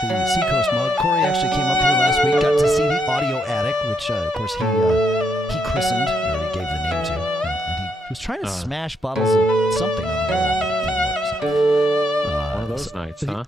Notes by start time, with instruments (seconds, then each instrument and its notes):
Already playing: erhu F#5
0.09 guzheng F#3
0.16 erhu F#5
0.42 erhu E5
0.69 erhu D5
0.98 erhu A5
1.22 guzheng F#3, erhu F#5
1.51 guzheng D4
1.79 guzheng F#4
2.06 guzheng A4
2.32 guzheng D3
2.38 erhu D5
2.64 erhu E5
2.90 erhu F#5
3.18 erhu E5
3.46 erhu D5
4.04 erhu D5
4.35 erhu B4
4.60 guzheng A2, erhu A4
4.90 erhu E5
5.21 erhu D5
5.49 erhu E5
5.76 guzheng F#3, erhu F#5
6.06 erhu E5
6.34 erhu D5
6.62 erhu F#5
6.91 guzheng E3, erhu E5
7.19 erhu D5
7.49 erhu F#5
9.15 guzheng A2, erhu A4
9.49 erhu B4
9.76 erhu D5
10.06 erhu E5
10.29 guzheng F#3, erhu F#5
10.61 erhu E5
10.88 erhu F#5
11.16 erhu E5
11.42 guzheng D3, erhu D5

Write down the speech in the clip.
the Seacoast Mug. Corey actually came up here last week. Got to see the Audio Attic, which uh, of course he uh, he christened or he gave the name to, and, and he was trying to Uh. smash bottles of something on the wall, but it didn't work. So. Uh, One of those so- nights, huh?